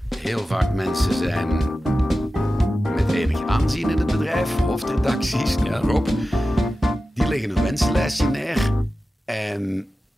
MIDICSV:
0, 0, Header, 1, 6, 480
1, 0, Start_track
1, 0, Key_signature, -4, "major"
1, 0, Tempo, 497100
1, 596, Time_signature, 4, 2, 24, 8
1, 9001, End_track
2, 0, Start_track
2, 0, Title_t, "Clean electric guitar"
2, 0, Program_c, 0, 27
2, 588, Note_on_c, 0, 65, 78
2, 748, Note_off_c, 0, 65, 0
2, 831, Note_on_c, 0, 67, 67
2, 990, Note_off_c, 0, 67, 0
2, 1074, Note_on_c, 0, 60, 75
2, 1231, Note_off_c, 0, 60, 0
2, 1441, Note_on_c, 0, 60, 65
2, 1601, Note_off_c, 0, 60, 0
2, 1791, Note_on_c, 0, 63, 66
2, 1950, Note_off_c, 0, 63, 0
2, 2028, Note_on_c, 0, 63, 73
2, 2188, Note_off_c, 0, 63, 0
2, 2262, Note_on_c, 0, 67, 68
2, 2424, Note_off_c, 0, 67, 0
2, 2511, Note_on_c, 0, 65, 81
2, 2670, Note_off_c, 0, 65, 0
2, 2758, Note_on_c, 0, 67, 73
2, 2915, Note_off_c, 0, 67, 0
2, 2991, Note_on_c, 0, 60, 81
2, 3150, Note_off_c, 0, 60, 0
2, 3373, Note_on_c, 0, 60, 67
2, 3528, Note_off_c, 0, 60, 0
2, 3718, Note_on_c, 0, 63, 71
2, 3874, Note_off_c, 0, 63, 0
2, 3959, Note_on_c, 0, 63, 79
2, 4115, Note_off_c, 0, 63, 0
2, 4201, Note_on_c, 0, 65, 71
2, 4356, Note_off_c, 0, 65, 0
2, 4437, Note_on_c, 0, 65, 84
2, 4594, Note_off_c, 0, 65, 0
2, 4680, Note_on_c, 0, 67, 73
2, 4835, Note_off_c, 0, 67, 0
2, 4913, Note_on_c, 0, 60, 80
2, 5070, Note_off_c, 0, 60, 0
2, 5283, Note_on_c, 0, 60, 72
2, 5441, Note_off_c, 0, 60, 0
2, 5628, Note_on_c, 0, 62, 74
2, 5787, Note_off_c, 0, 62, 0
2, 5865, Note_on_c, 0, 62, 77
2, 6025, Note_off_c, 0, 62, 0
2, 6109, Note_on_c, 0, 65, 74
2, 6267, Note_off_c, 0, 65, 0
2, 6343, Note_on_c, 0, 58, 85
2, 6347, Note_on_c, 0, 62, 88
2, 6349, Note_on_c, 0, 65, 86
2, 6432, Note_off_c, 0, 58, 0
2, 6433, Note_off_c, 0, 65, 0
2, 6434, Note_off_c, 0, 62, 0
2, 6593, Note_on_c, 0, 58, 85
2, 6595, Note_on_c, 0, 62, 91
2, 6600, Note_on_c, 0, 65, 91
2, 6678, Note_off_c, 0, 62, 0
2, 6679, Note_off_c, 0, 58, 0
2, 6679, Note_off_c, 0, 65, 0
2, 6958, Note_on_c, 0, 58, 91
2, 6964, Note_on_c, 0, 62, 91
2, 6970, Note_on_c, 0, 65, 89
2, 7032, Note_off_c, 0, 58, 0
2, 7032, Note_off_c, 0, 62, 0
2, 7034, Note_off_c, 0, 65, 0
2, 7305, Note_on_c, 0, 62, 86
2, 7307, Note_on_c, 0, 58, 87
2, 7308, Note_on_c, 0, 65, 87
2, 7392, Note_off_c, 0, 62, 0
2, 7394, Note_off_c, 0, 65, 0
2, 7395, Note_off_c, 0, 58, 0
2, 7538, Note_on_c, 0, 58, 90
2, 7545, Note_on_c, 0, 65, 88
2, 7546, Note_on_c, 0, 62, 87
2, 7630, Note_off_c, 0, 58, 0
2, 7632, Note_off_c, 0, 62, 0
2, 7633, Note_off_c, 0, 65, 0
2, 7678, Note_on_c, 0, 65, 88
2, 7679, Note_on_c, 0, 58, 89
2, 7681, Note_on_c, 0, 62, 85
2, 7749, Note_off_c, 0, 65, 0
2, 7751, Note_off_c, 0, 58, 0
2, 7752, Note_off_c, 0, 62, 0
2, 7915, Note_on_c, 0, 58, 85
2, 7921, Note_on_c, 0, 62, 86
2, 7923, Note_on_c, 0, 65, 88
2, 7989, Note_off_c, 0, 58, 0
2, 7991, Note_off_c, 0, 62, 0
2, 7991, Note_off_c, 0, 65, 0
2, 8267, Note_on_c, 0, 56, 75
2, 8413, Note_off_c, 0, 56, 0
2, 9001, End_track
3, 0, Start_track
3, 0, Title_t, "Tine electric piano"
3, 0, Program_c, 1, 4
3, 826, Note_on_c, 1, 58, 74
3, 833, Note_on_c, 1, 60, 73
3, 839, Note_on_c, 1, 63, 72
3, 841, Note_on_c, 1, 67, 90
3, 1204, Note_off_c, 1, 58, 0
3, 1208, Note_off_c, 1, 60, 0
3, 1210, Note_off_c, 1, 63, 0
3, 1211, Note_off_c, 1, 67, 0
3, 1306, Note_on_c, 1, 58, 75
3, 1308, Note_on_c, 1, 60, 66
3, 1314, Note_on_c, 1, 63, 72
3, 1316, Note_on_c, 1, 67, 85
3, 1684, Note_off_c, 1, 58, 0
3, 1685, Note_off_c, 1, 60, 0
3, 1688, Note_off_c, 1, 63, 0
3, 1689, Note_off_c, 1, 67, 0
3, 1786, Note_on_c, 1, 58, 69
3, 1792, Note_on_c, 1, 60, 65
3, 1797, Note_on_c, 1, 67, 83
3, 1798, Note_on_c, 1, 63, 66
3, 2164, Note_off_c, 1, 58, 0
3, 2167, Note_off_c, 1, 60, 0
3, 2170, Note_off_c, 1, 63, 0
3, 2170, Note_off_c, 1, 67, 0
3, 2266, Note_on_c, 1, 58, 70
3, 2271, Note_on_c, 1, 60, 68
3, 2276, Note_on_c, 1, 63, 63
3, 2279, Note_on_c, 1, 68, 83
3, 2645, Note_off_c, 1, 58, 0
3, 2647, Note_off_c, 1, 60, 0
3, 2649, Note_off_c, 1, 63, 0
3, 2651, Note_off_c, 1, 68, 0
3, 2750, Note_on_c, 1, 58, 77
3, 2754, Note_on_c, 1, 63, 73
3, 2756, Note_on_c, 1, 60, 73
3, 2757, Note_on_c, 1, 70, 89
3, 3126, Note_off_c, 1, 58, 0
3, 3128, Note_off_c, 1, 63, 0
3, 3129, Note_off_c, 1, 60, 0
3, 3130, Note_off_c, 1, 70, 0
3, 3221, Note_on_c, 1, 58, 77
3, 3228, Note_on_c, 1, 60, 75
3, 3233, Note_on_c, 1, 63, 71
3, 3234, Note_on_c, 1, 67, 83
3, 3601, Note_off_c, 1, 58, 0
3, 3605, Note_off_c, 1, 60, 0
3, 3607, Note_off_c, 1, 63, 0
3, 3608, Note_off_c, 1, 67, 0
3, 3702, Note_on_c, 1, 60, 65
3, 3703, Note_on_c, 1, 58, 70
3, 3704, Note_on_c, 1, 63, 66
3, 3712, Note_on_c, 1, 67, 85
3, 4081, Note_off_c, 1, 60, 0
3, 4082, Note_off_c, 1, 58, 0
3, 4083, Note_off_c, 1, 63, 0
3, 4087, Note_off_c, 1, 67, 0
3, 4180, Note_on_c, 1, 57, 82
3, 4183, Note_on_c, 1, 62, 72
3, 4184, Note_on_c, 1, 60, 81
3, 4185, Note_on_c, 1, 65, 92
3, 4582, Note_off_c, 1, 57, 0
3, 4583, Note_off_c, 1, 62, 0
3, 4584, Note_off_c, 1, 60, 0
3, 4584, Note_off_c, 1, 65, 0
3, 4650, Note_on_c, 1, 57, 79
3, 4656, Note_on_c, 1, 60, 74
3, 4662, Note_on_c, 1, 62, 69
3, 4667, Note_on_c, 1, 67, 84
3, 5035, Note_off_c, 1, 57, 0
3, 5038, Note_off_c, 1, 60, 0
3, 5041, Note_off_c, 1, 62, 0
3, 5043, Note_off_c, 1, 67, 0
3, 5140, Note_on_c, 1, 57, 78
3, 5151, Note_on_c, 1, 60, 72
3, 5151, Note_on_c, 1, 62, 72
3, 5156, Note_on_c, 1, 65, 85
3, 5520, Note_off_c, 1, 57, 0
3, 5525, Note_off_c, 1, 60, 0
3, 5525, Note_off_c, 1, 62, 0
3, 5527, Note_off_c, 1, 65, 0
3, 5618, Note_on_c, 1, 57, 70
3, 5621, Note_on_c, 1, 60, 66
3, 5628, Note_on_c, 1, 62, 68
3, 5629, Note_on_c, 1, 64, 80
3, 5998, Note_off_c, 1, 57, 0
3, 6000, Note_off_c, 1, 60, 0
3, 6003, Note_off_c, 1, 62, 0
3, 6004, Note_off_c, 1, 64, 0
3, 6106, Note_on_c, 1, 57, 72
3, 6108, Note_on_c, 1, 60, 71
3, 6112, Note_on_c, 1, 62, 65
3, 6119, Note_on_c, 1, 67, 79
3, 6332, Note_off_c, 1, 62, 0
3, 6344, Note_on_c, 1, 62, 85
3, 6344, Note_on_c, 1, 65, 86
3, 6345, Note_on_c, 1, 58, 87
3, 6350, Note_off_c, 1, 57, 0
3, 6351, Note_off_c, 1, 60, 0
3, 6357, Note_off_c, 1, 67, 0
3, 6432, Note_off_c, 1, 62, 0
3, 6433, Note_off_c, 1, 58, 0
3, 6433, Note_off_c, 1, 65, 0
3, 6590, Note_on_c, 1, 62, 89
3, 6591, Note_on_c, 1, 58, 91
3, 6593, Note_on_c, 1, 65, 96
3, 6676, Note_off_c, 1, 58, 0
3, 6676, Note_off_c, 1, 62, 0
3, 6678, Note_off_c, 1, 65, 0
3, 6952, Note_on_c, 1, 58, 91
3, 6953, Note_on_c, 1, 62, 92
3, 6954, Note_on_c, 1, 65, 94
3, 7027, Note_off_c, 1, 58, 0
3, 7027, Note_off_c, 1, 62, 0
3, 7027, Note_off_c, 1, 65, 0
3, 7306, Note_on_c, 1, 62, 88
3, 7308, Note_on_c, 1, 65, 84
3, 7310, Note_on_c, 1, 58, 87
3, 7393, Note_off_c, 1, 62, 0
3, 7395, Note_off_c, 1, 65, 0
3, 7396, Note_off_c, 1, 58, 0
3, 7542, Note_on_c, 1, 58, 85
3, 7542, Note_on_c, 1, 62, 84
3, 7544, Note_on_c, 1, 65, 88
3, 7631, Note_off_c, 1, 58, 0
3, 7631, Note_off_c, 1, 62, 0
3, 7632, Note_off_c, 1, 65, 0
3, 7671, Note_on_c, 1, 62, 88
3, 7676, Note_on_c, 1, 58, 84
3, 7676, Note_on_c, 1, 65, 89
3, 7746, Note_off_c, 1, 62, 0
3, 7749, Note_off_c, 1, 58, 0
3, 7749, Note_off_c, 1, 65, 0
3, 7917, Note_on_c, 1, 58, 90
3, 7919, Note_on_c, 1, 62, 93
3, 7919, Note_on_c, 1, 65, 88
3, 7990, Note_off_c, 1, 58, 0
3, 7990, Note_off_c, 1, 62, 0
3, 7991, Note_off_c, 1, 65, 0
3, 8259, Note_on_c, 1, 60, 61
3, 8261, Note_on_c, 1, 58, 73
3, 8264, Note_on_c, 1, 63, 66
3, 8265, Note_on_c, 1, 67, 81
3, 8489, Note_off_c, 1, 60, 0
3, 8490, Note_off_c, 1, 58, 0
3, 8492, Note_off_c, 1, 63, 0
3, 8492, Note_off_c, 1, 67, 0
3, 9001, End_track
4, 0, Start_track
4, 0, Title_t, "Upright bass"
4, 0, Program_c, 2, 32
4, 595, Note_on_c, 2, 32, 83
4, 707, Note_off_c, 2, 32, 0
4, 965, Note_on_c, 2, 32, 82
4, 1058, Note_off_c, 2, 32, 0
4, 1207, Note_on_c, 2, 32, 78
4, 1299, Note_off_c, 2, 32, 0
4, 1454, Note_on_c, 2, 39, 89
4, 1745, Note_off_c, 2, 39, 0
4, 1794, Note_on_c, 2, 36, 84
4, 1907, Note_off_c, 2, 36, 0
4, 2030, Note_on_c, 2, 44, 80
4, 2145, Note_off_c, 2, 44, 0
4, 2278, Note_on_c, 2, 32, 90
4, 2513, Note_on_c, 2, 44, 97
4, 2527, Note_off_c, 2, 32, 0
4, 2717, Note_off_c, 2, 44, 0
4, 2886, Note_on_c, 2, 44, 74
4, 2979, Note_off_c, 2, 44, 0
4, 3131, Note_on_c, 2, 39, 88
4, 3222, Note_off_c, 2, 39, 0
4, 3374, Note_on_c, 2, 32, 78
4, 3574, Note_off_c, 2, 32, 0
4, 3720, Note_on_c, 2, 39, 85
4, 3830, Note_off_c, 2, 39, 0
4, 3962, Note_on_c, 2, 44, 86
4, 4071, Note_off_c, 2, 44, 0
4, 4201, Note_on_c, 2, 34, 87
4, 4401, Note_off_c, 2, 34, 0
4, 4428, Note_on_c, 2, 34, 88
4, 4543, Note_off_c, 2, 34, 0
4, 4804, Note_on_c, 2, 34, 79
4, 4896, Note_off_c, 2, 34, 0
4, 5049, Note_on_c, 2, 34, 75
4, 5139, Note_off_c, 2, 34, 0
4, 5283, Note_on_c, 2, 41, 93
4, 5577, Note_off_c, 2, 41, 0
4, 5635, Note_on_c, 2, 38, 83
4, 5746, Note_off_c, 2, 38, 0
4, 5874, Note_on_c, 2, 46, 85
4, 5986, Note_off_c, 2, 46, 0
4, 6112, Note_on_c, 2, 34, 92
4, 6347, Note_off_c, 2, 34, 0
4, 6353, Note_on_c, 2, 34, 86
4, 6452, Note_off_c, 2, 34, 0
4, 6594, Note_on_c, 2, 34, 83
4, 6692, Note_off_c, 2, 34, 0
4, 6962, Note_on_c, 2, 34, 92
4, 7044, Note_off_c, 2, 34, 0
4, 7308, Note_on_c, 2, 34, 91
4, 7409, Note_off_c, 2, 34, 0
4, 7550, Note_on_c, 2, 34, 87
4, 7650, Note_off_c, 2, 34, 0
4, 7680, Note_on_c, 2, 34, 97
4, 7763, Note_off_c, 2, 34, 0
4, 7917, Note_on_c, 2, 34, 89
4, 8001, Note_off_c, 2, 34, 0
4, 8277, Note_on_c, 2, 32, 90
4, 8499, Note_off_c, 2, 32, 0
4, 9001, End_track
5, 0, Start_track
5, 0, Title_t, "Muted upright bass strokes"
5, 830, Note_on_c, 9, 29, 33
5, 927, Note_off_c, 9, 29, 0
5, 2172, Note_on_c, 9, 29, 33
5, 2268, Note_off_c, 9, 29, 0
5, 2763, Note_on_c, 9, 29, 32
5, 2860, Note_off_c, 9, 29, 0
5, 3007, Note_on_c, 9, 29, 33
5, 3104, Note_off_c, 9, 29, 0
5, 3240, Note_on_c, 9, 29, 36
5, 3337, Note_off_c, 9, 29, 0
5, 3613, Note_on_c, 9, 29, 34
5, 3710, Note_off_c, 9, 29, 0
5, 3841, Note_on_c, 9, 29, 35
5, 3938, Note_off_c, 9, 29, 0
5, 4680, Note_on_c, 9, 29, 34
5, 4777, Note_off_c, 9, 29, 0
5, 4919, Note_on_c, 9, 29, 38
5, 5016, Note_off_c, 9, 29, 0
5, 6006, Note_on_c, 9, 29, 36
5, 6102, Note_off_c, 9, 29, 0
5, 9001, End_track
6, 0, Start_track
6, 0, Title_t, "Drums"
6, 113, Note_on_c, 9, 38, 62
6, 210, Note_off_c, 9, 38, 0
6, 243, Note_on_c, 9, 38, 72
6, 339, Note_off_c, 9, 38, 0
6, 355, Note_on_c, 9, 38, 74
6, 452, Note_off_c, 9, 38, 0
6, 488, Note_on_c, 9, 45, 91
6, 585, Note_off_c, 9, 45, 0
6, 592, Note_on_c, 9, 62, 27
6, 594, Note_on_c, 9, 36, 102
6, 596, Note_on_c, 9, 42, 78
6, 689, Note_off_c, 9, 62, 0
6, 691, Note_off_c, 9, 36, 0
6, 692, Note_off_c, 9, 42, 0
6, 838, Note_on_c, 9, 38, 29
6, 838, Note_on_c, 9, 42, 59
6, 934, Note_off_c, 9, 38, 0
6, 934, Note_off_c, 9, 42, 0
6, 967, Note_on_c, 9, 36, 72
6, 1063, Note_off_c, 9, 36, 0
6, 1065, Note_on_c, 9, 63, 95
6, 1073, Note_on_c, 9, 38, 103
6, 1073, Note_on_c, 9, 42, 83
6, 1162, Note_off_c, 9, 63, 0
6, 1170, Note_off_c, 9, 38, 0
6, 1170, Note_off_c, 9, 42, 0
6, 1309, Note_on_c, 9, 42, 65
6, 1318, Note_on_c, 9, 62, 26
6, 1405, Note_off_c, 9, 42, 0
6, 1414, Note_off_c, 9, 62, 0
6, 1552, Note_on_c, 9, 36, 71
6, 1553, Note_on_c, 9, 42, 78
6, 1555, Note_on_c, 9, 62, 27
6, 1649, Note_off_c, 9, 36, 0
6, 1650, Note_off_c, 9, 42, 0
6, 1652, Note_off_c, 9, 62, 0
6, 1793, Note_on_c, 9, 62, 30
6, 1793, Note_on_c, 9, 63, 69
6, 1796, Note_on_c, 9, 42, 68
6, 1890, Note_off_c, 9, 62, 0
6, 1890, Note_off_c, 9, 63, 0
6, 1893, Note_off_c, 9, 42, 0
6, 1925, Note_on_c, 9, 36, 77
6, 2022, Note_off_c, 9, 36, 0
6, 2029, Note_on_c, 9, 38, 102
6, 2029, Note_on_c, 9, 42, 77
6, 2037, Note_on_c, 9, 63, 73
6, 2126, Note_off_c, 9, 38, 0
6, 2126, Note_off_c, 9, 42, 0
6, 2133, Note_off_c, 9, 63, 0
6, 2270, Note_on_c, 9, 46, 70
6, 2367, Note_off_c, 9, 46, 0
6, 2511, Note_on_c, 9, 42, 76
6, 2512, Note_on_c, 9, 36, 104
6, 2517, Note_on_c, 9, 62, 26
6, 2608, Note_off_c, 9, 42, 0
6, 2609, Note_off_c, 9, 36, 0
6, 2613, Note_off_c, 9, 62, 0
6, 2752, Note_on_c, 9, 42, 54
6, 2848, Note_off_c, 9, 42, 0
6, 2881, Note_on_c, 9, 38, 31
6, 2883, Note_on_c, 9, 36, 73
6, 2978, Note_off_c, 9, 38, 0
6, 2980, Note_off_c, 9, 36, 0
6, 2984, Note_on_c, 9, 38, 104
6, 2984, Note_on_c, 9, 42, 78
6, 2990, Note_on_c, 9, 63, 81
6, 2990, Note_on_c, 9, 64, 61
6, 3081, Note_off_c, 9, 38, 0
6, 3081, Note_off_c, 9, 42, 0
6, 3087, Note_off_c, 9, 63, 0
6, 3087, Note_off_c, 9, 64, 0
6, 3123, Note_on_c, 9, 38, 33
6, 3219, Note_off_c, 9, 38, 0
6, 3231, Note_on_c, 9, 42, 61
6, 3231, Note_on_c, 9, 62, 26
6, 3327, Note_off_c, 9, 62, 0
6, 3328, Note_off_c, 9, 42, 0
6, 3471, Note_on_c, 9, 62, 27
6, 3472, Note_on_c, 9, 36, 69
6, 3472, Note_on_c, 9, 42, 72
6, 3568, Note_off_c, 9, 36, 0
6, 3568, Note_off_c, 9, 62, 0
6, 3569, Note_off_c, 9, 42, 0
6, 3606, Note_on_c, 9, 38, 32
6, 3703, Note_off_c, 9, 38, 0
6, 3708, Note_on_c, 9, 62, 28
6, 3708, Note_on_c, 9, 63, 67
6, 3711, Note_on_c, 9, 42, 59
6, 3804, Note_off_c, 9, 62, 0
6, 3804, Note_off_c, 9, 63, 0
6, 3807, Note_off_c, 9, 42, 0
6, 3842, Note_on_c, 9, 36, 76
6, 3939, Note_off_c, 9, 36, 0
6, 3945, Note_on_c, 9, 38, 100
6, 3945, Note_on_c, 9, 42, 73
6, 3946, Note_on_c, 9, 63, 71
6, 4042, Note_off_c, 9, 38, 0
6, 4042, Note_off_c, 9, 42, 0
6, 4043, Note_off_c, 9, 63, 0
6, 4185, Note_on_c, 9, 46, 73
6, 4281, Note_off_c, 9, 46, 0
6, 4424, Note_on_c, 9, 42, 75
6, 4430, Note_on_c, 9, 36, 108
6, 4431, Note_on_c, 9, 62, 28
6, 4521, Note_off_c, 9, 42, 0
6, 4526, Note_off_c, 9, 36, 0
6, 4528, Note_off_c, 9, 62, 0
6, 4667, Note_on_c, 9, 42, 55
6, 4763, Note_off_c, 9, 42, 0
6, 4804, Note_on_c, 9, 36, 73
6, 4900, Note_off_c, 9, 36, 0
6, 4908, Note_on_c, 9, 38, 113
6, 4908, Note_on_c, 9, 42, 78
6, 4911, Note_on_c, 9, 63, 89
6, 5005, Note_off_c, 9, 38, 0
6, 5005, Note_off_c, 9, 42, 0
6, 5008, Note_off_c, 9, 63, 0
6, 5151, Note_on_c, 9, 42, 65
6, 5158, Note_on_c, 9, 62, 28
6, 5248, Note_off_c, 9, 42, 0
6, 5254, Note_off_c, 9, 62, 0
6, 5389, Note_on_c, 9, 42, 80
6, 5391, Note_on_c, 9, 36, 70
6, 5398, Note_on_c, 9, 62, 28
6, 5486, Note_off_c, 9, 42, 0
6, 5488, Note_off_c, 9, 36, 0
6, 5494, Note_off_c, 9, 62, 0
6, 5630, Note_on_c, 9, 42, 66
6, 5636, Note_on_c, 9, 62, 30
6, 5636, Note_on_c, 9, 63, 74
6, 5727, Note_off_c, 9, 42, 0
6, 5733, Note_off_c, 9, 62, 0
6, 5733, Note_off_c, 9, 63, 0
6, 5762, Note_on_c, 9, 36, 77
6, 5858, Note_off_c, 9, 36, 0
6, 5866, Note_on_c, 9, 38, 100
6, 5866, Note_on_c, 9, 42, 78
6, 5872, Note_on_c, 9, 63, 77
6, 5962, Note_off_c, 9, 38, 0
6, 5962, Note_off_c, 9, 42, 0
6, 5968, Note_off_c, 9, 63, 0
6, 6103, Note_on_c, 9, 46, 70
6, 6200, Note_off_c, 9, 46, 0
6, 6348, Note_on_c, 9, 38, 87
6, 6348, Note_on_c, 9, 63, 94
6, 6351, Note_on_c, 9, 36, 83
6, 6444, Note_off_c, 9, 63, 0
6, 6445, Note_off_c, 9, 38, 0
6, 6448, Note_off_c, 9, 36, 0
6, 6588, Note_on_c, 9, 63, 96
6, 6592, Note_on_c, 9, 36, 85
6, 6592, Note_on_c, 9, 38, 85
6, 6685, Note_off_c, 9, 63, 0
6, 6688, Note_off_c, 9, 38, 0
6, 6689, Note_off_c, 9, 36, 0
6, 6959, Note_on_c, 9, 38, 89
6, 6963, Note_on_c, 9, 36, 88
6, 6964, Note_on_c, 9, 63, 87
6, 7056, Note_off_c, 9, 38, 0
6, 7059, Note_off_c, 9, 36, 0
6, 7061, Note_off_c, 9, 63, 0
6, 7302, Note_on_c, 9, 38, 80
6, 7307, Note_on_c, 9, 63, 88
6, 7308, Note_on_c, 9, 36, 82
6, 7399, Note_off_c, 9, 38, 0
6, 7404, Note_off_c, 9, 63, 0
6, 7405, Note_off_c, 9, 36, 0
6, 7543, Note_on_c, 9, 38, 93
6, 7548, Note_on_c, 9, 36, 90
6, 7549, Note_on_c, 9, 63, 98
6, 7640, Note_off_c, 9, 38, 0
6, 7644, Note_off_c, 9, 36, 0
6, 7646, Note_off_c, 9, 63, 0
6, 7678, Note_on_c, 9, 38, 93
6, 7680, Note_on_c, 9, 63, 94
6, 7681, Note_on_c, 9, 36, 92
6, 7775, Note_off_c, 9, 38, 0
6, 7776, Note_off_c, 9, 63, 0
6, 7777, Note_off_c, 9, 36, 0
6, 7914, Note_on_c, 9, 38, 88
6, 7920, Note_on_c, 9, 36, 93
6, 7924, Note_on_c, 9, 63, 84
6, 8011, Note_off_c, 9, 38, 0
6, 8016, Note_off_c, 9, 36, 0
6, 8021, Note_off_c, 9, 63, 0
6, 8265, Note_on_c, 9, 62, 77
6, 8269, Note_on_c, 9, 38, 88
6, 8361, Note_off_c, 9, 62, 0
6, 8365, Note_off_c, 9, 38, 0
6, 9001, End_track
0, 0, End_of_file